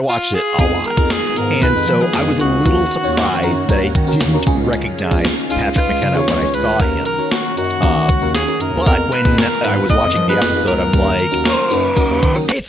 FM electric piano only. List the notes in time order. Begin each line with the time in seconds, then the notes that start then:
0.58 B3 D#4 F4 G#4
0.97 B3 D#4 F4 G#4
1.36 B3 D#4 F4 G#4
1.62 B3 D#4 F4 G#4
2.00 B3 D#4 F4 G#4
2.26 B3 D#4 F4 G#4
2.65 D#3 C#4 D#4 F#4 A#4
3.04 C#4 D#4 F#4 C#5
3.43 C#4 D#4 F#4 A#4
3.69 C#4 D#4 F#4 A#4
4.07 C#4 D#4 F#4 A#4
4.33 C#4 D#4 F#4 A#4
4.46 C#3 C#4 D#4 F4 G#4
5.11 C#4 D#4 F4 G#4
5.50 C#4 D#4 F4 G#4
5.75 C#4 D#4 F4 B4
6.14 C#4 D#4 F4 G#4
6.40 C#4 D#4 F4 G#4
6.79 D#3 C#4 D#4 F#4 A#4
7.18 C#4 D#4 F#4 C#5
7.57 C#4 D#4 F#4 A#4
7.83 C#4 D#4 F#4 A#4
8.21 C#4 D#4 F#4 A#4
8.47 C#4 D#4 F#4 A#4
8.86 B3 D#4 F4 G#4
9.25 B3 D#4 F4 G#4
9.63 B3 D#4 F4 A#4
9.89 B3 D#4 F4 G#4
10.28 B3 D#4 F4 G#4
10.54 B3 D#4 F4 G#4
10.93 D#3 C#4 D#4 F#4 A#4
11.31 C#4 D#4 F#4 A#4
11.70 C#4 D#4 F#4 A#4
11.96 C#4 D#4 F#4 A#4
12.35 C#4 D#4 F#4 A#4